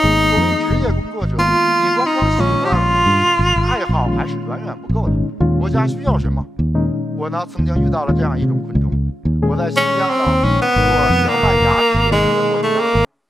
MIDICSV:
0, 0, Header, 1, 5, 480
1, 0, Start_track
1, 0, Tempo, 670391
1, 26, Time_signature, 4, 2, 24, 8
1, 9342, End_track
2, 0, Start_track
2, 0, Title_t, "Tenor saxophone"
2, 0, Program_c, 0, 66
2, 0, Note_on_c, 0, 63, 100
2, 739, Note_off_c, 0, 63, 0
2, 994, Note_on_c, 0, 65, 101
2, 1478, Note_on_c, 0, 63, 85
2, 1488, Note_off_c, 0, 65, 0
2, 1719, Note_on_c, 0, 61, 74
2, 1729, Note_off_c, 0, 63, 0
2, 1895, Note_on_c, 0, 67, 64
2, 1906, Note_off_c, 0, 61, 0
2, 1958, Note_on_c, 0, 65, 90
2, 1969, Note_off_c, 0, 67, 0
2, 2912, Note_off_c, 0, 65, 0
2, 6992, Note_on_c, 0, 61, 93
2, 7229, Note_on_c, 0, 60, 92
2, 7239, Note_off_c, 0, 61, 0
2, 7474, Note_on_c, 0, 61, 89
2, 7484, Note_off_c, 0, 60, 0
2, 7592, Note_off_c, 0, 61, 0
2, 7601, Note_on_c, 0, 59, 96
2, 8080, Note_on_c, 0, 58, 89
2, 8091, Note_off_c, 0, 59, 0
2, 8672, Note_off_c, 0, 58, 0
2, 8679, Note_on_c, 0, 56, 87
2, 9010, Note_off_c, 0, 56, 0
2, 9043, Note_on_c, 0, 57, 71
2, 9164, Note_on_c, 0, 58, 81
2, 9174, Note_off_c, 0, 57, 0
2, 9342, Note_off_c, 0, 58, 0
2, 9342, End_track
3, 0, Start_track
3, 0, Title_t, "Reed electric piano"
3, 0, Program_c, 1, 4
3, 30, Note_on_c, 1, 51, 61
3, 31, Note_on_c, 1, 58, 57
3, 31, Note_on_c, 1, 68, 69
3, 32, Note_on_c, 1, 56, 57
3, 32, Note_on_c, 1, 59, 56
3, 638, Note_off_c, 1, 51, 0
3, 639, Note_off_c, 1, 56, 0
3, 639, Note_off_c, 1, 58, 0
3, 639, Note_off_c, 1, 68, 0
3, 640, Note_off_c, 1, 59, 0
3, 988, Note_on_c, 1, 59, 60
3, 989, Note_on_c, 1, 58, 59
3, 990, Note_on_c, 1, 51, 65
3, 990, Note_on_c, 1, 65, 72
3, 993, Note_on_c, 1, 56, 60
3, 1444, Note_off_c, 1, 58, 0
3, 1444, Note_off_c, 1, 59, 0
3, 1445, Note_off_c, 1, 51, 0
3, 1445, Note_off_c, 1, 65, 0
3, 1446, Note_off_c, 1, 56, 0
3, 1707, Note_on_c, 1, 46, 64
3, 1708, Note_on_c, 1, 61, 62
3, 1709, Note_on_c, 1, 51, 58
3, 1709, Note_on_c, 1, 56, 62
3, 1709, Note_on_c, 1, 65, 74
3, 2475, Note_off_c, 1, 46, 0
3, 2475, Note_off_c, 1, 61, 0
3, 2476, Note_off_c, 1, 51, 0
3, 2476, Note_off_c, 1, 56, 0
3, 2476, Note_off_c, 1, 65, 0
3, 2906, Note_on_c, 1, 61, 69
3, 2907, Note_on_c, 1, 65, 84
3, 2908, Note_on_c, 1, 46, 75
3, 2908, Note_on_c, 1, 51, 69
3, 2909, Note_on_c, 1, 56, 66
3, 3362, Note_off_c, 1, 61, 0
3, 3363, Note_off_c, 1, 46, 0
3, 3363, Note_off_c, 1, 51, 0
3, 3363, Note_off_c, 1, 65, 0
3, 3364, Note_off_c, 1, 56, 0
3, 3629, Note_on_c, 1, 63, 76
3, 3630, Note_on_c, 1, 46, 66
3, 3631, Note_on_c, 1, 56, 61
3, 3632, Note_on_c, 1, 51, 60
3, 3632, Note_on_c, 1, 61, 64
3, 3781, Note_off_c, 1, 46, 0
3, 3781, Note_off_c, 1, 63, 0
3, 3782, Note_off_c, 1, 51, 0
3, 3782, Note_off_c, 1, 56, 0
3, 3782, Note_off_c, 1, 61, 0
3, 3869, Note_on_c, 1, 61, 68
3, 3871, Note_on_c, 1, 46, 71
3, 3871, Note_on_c, 1, 56, 69
3, 3872, Note_on_c, 1, 51, 65
3, 3872, Note_on_c, 1, 65, 85
3, 4477, Note_off_c, 1, 61, 0
3, 4478, Note_off_c, 1, 46, 0
3, 4478, Note_off_c, 1, 56, 0
3, 4479, Note_off_c, 1, 51, 0
3, 4479, Note_off_c, 1, 65, 0
3, 4829, Note_on_c, 1, 46, 75
3, 4829, Note_on_c, 1, 56, 68
3, 4830, Note_on_c, 1, 51, 68
3, 4833, Note_on_c, 1, 61, 69
3, 4834, Note_on_c, 1, 63, 87
3, 5284, Note_off_c, 1, 46, 0
3, 5284, Note_off_c, 1, 51, 0
3, 5284, Note_off_c, 1, 56, 0
3, 5286, Note_off_c, 1, 61, 0
3, 5286, Note_off_c, 1, 63, 0
3, 5555, Note_on_c, 1, 51, 60
3, 5557, Note_on_c, 1, 46, 71
3, 5557, Note_on_c, 1, 56, 62
3, 5557, Note_on_c, 1, 61, 61
3, 5557, Note_on_c, 1, 65, 75
3, 5704, Note_off_c, 1, 46, 0
3, 5704, Note_off_c, 1, 51, 0
3, 5705, Note_off_c, 1, 56, 0
3, 5705, Note_off_c, 1, 61, 0
3, 5705, Note_off_c, 1, 65, 0
3, 5785, Note_on_c, 1, 65, 81
3, 5786, Note_on_c, 1, 51, 71
3, 5788, Note_on_c, 1, 46, 77
3, 5788, Note_on_c, 1, 56, 71
3, 5789, Note_on_c, 1, 61, 66
3, 6396, Note_off_c, 1, 51, 0
3, 6396, Note_off_c, 1, 65, 0
3, 6397, Note_off_c, 1, 46, 0
3, 6397, Note_off_c, 1, 56, 0
3, 6397, Note_off_c, 1, 61, 0
3, 6746, Note_on_c, 1, 46, 83
3, 6748, Note_on_c, 1, 56, 75
3, 6749, Note_on_c, 1, 51, 72
3, 6750, Note_on_c, 1, 61, 69
3, 6750, Note_on_c, 1, 68, 88
3, 7202, Note_off_c, 1, 46, 0
3, 7203, Note_off_c, 1, 56, 0
3, 7204, Note_off_c, 1, 51, 0
3, 7204, Note_off_c, 1, 61, 0
3, 7204, Note_off_c, 1, 68, 0
3, 7469, Note_on_c, 1, 51, 54
3, 7469, Note_on_c, 1, 56, 54
3, 7469, Note_on_c, 1, 63, 64
3, 7470, Note_on_c, 1, 46, 58
3, 7471, Note_on_c, 1, 61, 52
3, 7621, Note_off_c, 1, 51, 0
3, 7621, Note_off_c, 1, 56, 0
3, 7621, Note_off_c, 1, 63, 0
3, 7622, Note_off_c, 1, 46, 0
3, 7622, Note_off_c, 1, 61, 0
3, 7714, Note_on_c, 1, 51, 56
3, 7715, Note_on_c, 1, 47, 65
3, 7715, Note_on_c, 1, 56, 60
3, 7715, Note_on_c, 1, 70, 61
3, 7716, Note_on_c, 1, 63, 70
3, 8320, Note_off_c, 1, 51, 0
3, 8321, Note_off_c, 1, 47, 0
3, 8321, Note_off_c, 1, 56, 0
3, 8321, Note_off_c, 1, 63, 0
3, 8321, Note_off_c, 1, 70, 0
3, 8674, Note_on_c, 1, 47, 64
3, 8675, Note_on_c, 1, 58, 62
3, 8676, Note_on_c, 1, 56, 60
3, 8677, Note_on_c, 1, 51, 63
3, 8678, Note_on_c, 1, 63, 77
3, 9127, Note_off_c, 1, 47, 0
3, 9128, Note_off_c, 1, 56, 0
3, 9128, Note_off_c, 1, 58, 0
3, 9129, Note_off_c, 1, 51, 0
3, 9129, Note_off_c, 1, 63, 0
3, 9342, End_track
4, 0, Start_track
4, 0, Title_t, "Fingered electric bass"
4, 0, Program_c, 2, 33
4, 25, Note_on_c, 2, 32, 87
4, 247, Note_off_c, 2, 32, 0
4, 266, Note_on_c, 2, 41, 86
4, 379, Note_off_c, 2, 41, 0
4, 504, Note_on_c, 2, 29, 93
4, 617, Note_off_c, 2, 29, 0
4, 625, Note_on_c, 2, 29, 85
4, 735, Note_off_c, 2, 29, 0
4, 870, Note_on_c, 2, 32, 80
4, 1090, Note_off_c, 2, 32, 0
4, 1587, Note_on_c, 2, 32, 76
4, 1696, Note_off_c, 2, 32, 0
4, 1708, Note_on_c, 2, 34, 63
4, 1819, Note_off_c, 2, 34, 0
4, 1949, Note_on_c, 2, 34, 82
4, 2168, Note_off_c, 2, 34, 0
4, 2190, Note_on_c, 2, 43, 86
4, 2301, Note_off_c, 2, 43, 0
4, 2427, Note_on_c, 2, 32, 94
4, 2539, Note_off_c, 2, 32, 0
4, 2549, Note_on_c, 2, 32, 82
4, 2657, Note_off_c, 2, 32, 0
4, 2786, Note_on_c, 2, 34, 80
4, 3008, Note_off_c, 2, 34, 0
4, 3504, Note_on_c, 2, 34, 78
4, 3614, Note_off_c, 2, 34, 0
4, 3629, Note_on_c, 2, 32, 67
4, 3740, Note_off_c, 2, 32, 0
4, 3869, Note_on_c, 2, 39, 82
4, 4088, Note_off_c, 2, 39, 0
4, 4109, Note_on_c, 2, 48, 83
4, 4220, Note_off_c, 2, 48, 0
4, 4347, Note_on_c, 2, 37, 84
4, 4459, Note_off_c, 2, 37, 0
4, 4472, Note_on_c, 2, 37, 77
4, 4578, Note_off_c, 2, 37, 0
4, 4718, Note_on_c, 2, 39, 82
4, 4934, Note_off_c, 2, 39, 0
4, 5432, Note_on_c, 2, 39, 78
4, 5538, Note_off_c, 2, 39, 0
4, 5553, Note_on_c, 2, 37, 68
4, 5662, Note_off_c, 2, 37, 0
4, 5791, Note_on_c, 2, 39, 89
4, 6009, Note_off_c, 2, 39, 0
4, 6030, Note_on_c, 2, 48, 80
4, 6140, Note_off_c, 2, 48, 0
4, 6266, Note_on_c, 2, 37, 94
4, 6378, Note_off_c, 2, 37, 0
4, 6387, Note_on_c, 2, 37, 78
4, 6495, Note_off_c, 2, 37, 0
4, 6625, Note_on_c, 2, 39, 85
4, 6847, Note_off_c, 2, 39, 0
4, 7349, Note_on_c, 2, 39, 78
4, 7457, Note_off_c, 2, 39, 0
4, 7467, Note_on_c, 2, 34, 70
4, 7579, Note_off_c, 2, 34, 0
4, 7705, Note_on_c, 2, 32, 87
4, 7926, Note_off_c, 2, 32, 0
4, 7945, Note_on_c, 2, 41, 92
4, 8058, Note_off_c, 2, 41, 0
4, 8184, Note_on_c, 2, 29, 96
4, 8297, Note_off_c, 2, 29, 0
4, 8307, Note_on_c, 2, 29, 85
4, 8416, Note_off_c, 2, 29, 0
4, 8551, Note_on_c, 2, 32, 84
4, 8771, Note_off_c, 2, 32, 0
4, 9272, Note_on_c, 2, 32, 77
4, 9342, Note_off_c, 2, 32, 0
4, 9342, End_track
5, 0, Start_track
5, 0, Title_t, "Muted fingered electric bass strokes"
5, 749, Note_on_c, 9, 29, 33
5, 820, Note_off_c, 9, 29, 0
5, 4592, Note_on_c, 9, 29, 33
5, 4664, Note_off_c, 9, 29, 0
5, 6510, Note_on_c, 9, 29, 35
5, 6581, Note_off_c, 9, 29, 0
5, 9342, End_track
0, 0, End_of_file